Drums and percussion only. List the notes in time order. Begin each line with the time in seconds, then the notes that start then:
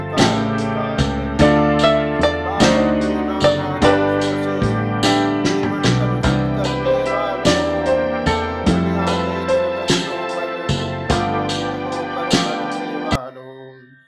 0.18 snare, closed hi-hat, tambourine
0.58 closed hi-hat
0.98 kick, closed hi-hat, tambourine
1.39 kick, closed hi-hat, tambourine
1.79 closed hi-hat, tambourine
2.21 closed hi-hat
2.60 snare, closed hi-hat, tambourine
3.01 closed hi-hat
3.40 closed hi-hat, tambourine
3.82 kick, closed hi-hat, tambourine
4.21 closed hi-hat, tambourine
4.62 kick, closed hi-hat
5.03 snare, tambourine
5.44 snare
5.63 mid tom
5.83 snare, tambourine
6.23 kick, closed hi-hat, tambourine
6.64 closed hi-hat, tambourine
7.05 closed hi-hat
7.45 snare, closed hi-hat, tambourine
7.86 closed hi-hat
8.26 kick, closed hi-hat, tambourine
8.66 kick, closed hi-hat, tambourine
9.06 closed hi-hat, tambourine
9.48 closed hi-hat
9.88 snare, closed hi-hat, tambourine
10.29 closed hi-hat
10.69 kick, closed hi-hat, tambourine
11.09 kick, closed hi-hat, tambourine
11.49 closed hi-hat, tambourine
11.92 closed hi-hat
12.31 snare, closed hi-hat, tambourine
12.71 closed hi-hat
13.11 kick, closed hi-hat, tambourine